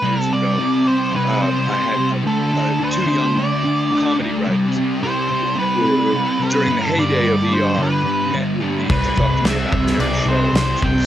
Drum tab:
CC |----------------|----------------|----------------|----------------|
SD |----------------|----------------|----------------|----------------|
BD |----------------|----------------|----------------|----------------|

CC |x---x---x---x---|
SD |----o--o----o---|
BD |o-o---o-------o-|